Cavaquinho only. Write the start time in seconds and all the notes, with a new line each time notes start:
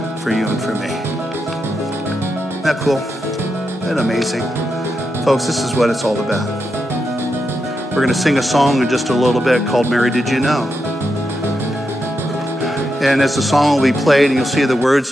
0.02 G#4 B4 E5
0.16 muted cavaquinho stroke
0.30 G#4 B4 E5
0.61 G#4 B4 E5
0.88 G#4 B4 E5
1.04 E4 B4 C#5 E5
1.19 B4 C#5 E5
1.33 muted cavaquinho stroke
1.46 B4 C#5 E5
1.77 B4 C#5 E5
1.90 E4 B4 C#5 E5
2.05 B4 C#5 E5
2.21 F#4 A#4 C#5 E5
2.36 A#4 C#5 E5
2.50 muted cavaquinho stroke
2.64 A#4 C#5 E5
2.95 A#4 C#5 E5
3.22 A#4 C#5 E5
3.39 E4 A4 B4 E5
3.54 A4 B4 E5
3.67 muted cavaquinho stroke
3.81 A4 B4 E5
4.12 A4 B4 E5
4.26 E4 A4 B4 E5
4.39 A4 B4 E5
4.55 E4 G#4 B4 E5
4.71 G#4 B4 E5
4.84 muted cavaquinho stroke
4.97 G#4 B4 E5
5.29 G#4 B4 E5
5.56 G#4 B4 E5
5.73 E4 B4 C#5 E5
5.88 B4 C#5 E5
6.01 muted cavaquinho stroke
6.15 B4 C#5 E5
6.46 B4 C#5 E5
6.60 E4 B4 C#5 E5
6.74 B4 C#5 E5
6.90 F#4 B4 D#5 F#5
7.05 B4 D#5 F#5
7.19 muted cavaquinho stroke
7.33 B4 D#5 F#5
7.63 B4 D#5 F#5
7.91 B4 D#5 F#5
8.07 F#4 B4 D#5 F#5
8.23 B4 D#5 F#5
8.36 muted cavaquinho stroke
8.49 B4 D#5 F#5
8.81 B4 D#5 F#5
8.94 F#4 B4 D#5 F#5
9.07 B4 D#5 F#5
9.23 E4 G#4 B4 F#5
9.39 G#4 B4 F#5
9.52 muted cavaquinho stroke
9.66 G#4 B4 F#5
9.98 G#4 B4 F#5
10.25 G#4 B4 F#5
10.41 E4 B4 C#5 E5
10.56 B4 C#5 E5
10.70 muted cavaquinho stroke
10.84 B4 C#5 E5
11.15 B4 C#5 E5
11.28 E4 B4 C#5 E5
11.42 B4 C#5 E5
11.59 A4 C#5 E5 G#5
11.73 C#5 E5 G#5
11.88 muted cavaquinho stroke
12.01 C#5 E5 G#5
12.32 C#5 E5 G#5
12.59 C#5 E5 G#5
12.76 E4 B4 C#5 E5
12.91 B4 C#5 E5
13.04 muted cavaquinho stroke
13.18 B4 C#5 E5
13.50 B4 C#5 E5
13.64 E4 B4 C#5 E5
13.78 B4 C#5 E5
13.94 F#4 A4 C#5 F#5
14.09 A4 C#5 F#5
14.23 muted cavaquinho stroke
14.36 A4 C#5 F#5
14.67 A4 C#5 F#5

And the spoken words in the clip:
for you and for me. Isn't that cool? Isn't that amazing? Folks, this is what it's all about. We're going to sing a song in just a little bit called Mary Did You Know? And as the song will be played, and you'll see the words